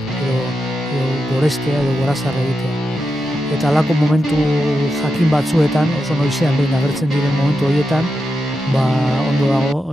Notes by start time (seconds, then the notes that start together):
Already playing: A3
0.08 B2 F#3 B3
2.97 D3 A3 D4
3.33 D3 A3 D4
3.69 D3 A3 D4
3.88 A3 D4
4.06 muted distorted electric guitar stroke
4.24 A3 D4
4.41 D3 A3 D4
4.59 A3 D4
4.78 D3 A3 D4
5.13 D3 A3 D4
5.31 A3 D4
5.67 A3 D4
5.85 C3 G3 C4
6.21 C3 G3 C4
6.56 C3 G3 C4
6.74 G3 C4
6.94 muted distorted electric guitar stroke
7.11 G3 C4
7.29 C3 G3 C4
7.47 G3 C4
7.64 C3 G3 C4
7.99 C3 G3 C4
8.16 G3 C4
8.53 G3 C4
8.71 D3 A3 D4
9.07 D3 A3 D4
9.42 D3 A3 D4
9.60 A3 D4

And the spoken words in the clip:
edo, edo gorestea edo gorazarre egitea. Eta alako momentu jakin batzuetan oso noizean behin agertzen diren momentu horietan ba ondo dago